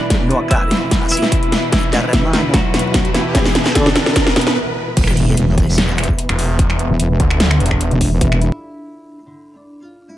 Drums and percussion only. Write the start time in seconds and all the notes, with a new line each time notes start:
0.10 kick, snare, closed hi-hat
0.31 closed hi-hat
0.51 kick, closed hi-hat
0.71 snare, closed hi-hat
0.91 kick, snare, closed hi-hat
1.12 closed hi-hat
1.17 closed hi-hat
1.22 snare
1.32 kick, closed hi-hat
1.43 closed hi-hat
1.52 snare, closed hi-hat
1.72 kick, snare, closed hi-hat
1.93 snare, closed hi-hat
2.13 kick, snare, closed hi-hat
2.33 snare, closed hi-hat
2.54 kick, snare, closed hi-hat
2.74 snare, closed hi-hat
2.79 closed hi-hat
2.94 kick, snare, closed hi-hat
3.05 closed hi-hat
3.14 snare, closed hi-hat
3.35 kick, snare, closed hi-hat
3.45 snare
3.55 snare, closed hi-hat
3.66 snare
3.75 kick, snare, closed hi-hat
3.86 snare
3.96 snare, closed hi-hat
4.06 snare
4.16 kick, snare, closed hi-hat
4.27 snare
4.36 snare, closed hi-hat
4.41 closed hi-hat
4.47 snare
4.97 kick, closed hi-hat, crash
5.07 finger snap
5.17 closed hi-hat
5.37 closed hi-hat
5.58 kick, closed hi-hat
5.78 snare, closed hi-hat
5.98 finger snap, closed hi-hat
6.04 closed hi-hat
6.09 kick
6.19 closed hi-hat
6.29 finger snap, closed hi-hat
6.39 open hi-hat
6.59 kick, closed hi-hat
6.70 finger snap
6.79 closed hi-hat
7.00 closed hi-hat
7.20 kick, closed hi-hat
7.30 finger snap
7.40 snare, closed hi-hat
7.51 finger snap
7.60 closed hi-hat
7.66 closed hi-hat
7.71 finger snap, kick
7.81 closed hi-hat
7.91 closed hi-hat
8.01 kick, open hi-hat
8.21 kick, closed hi-hat
8.32 finger snap
8.41 closed hi-hat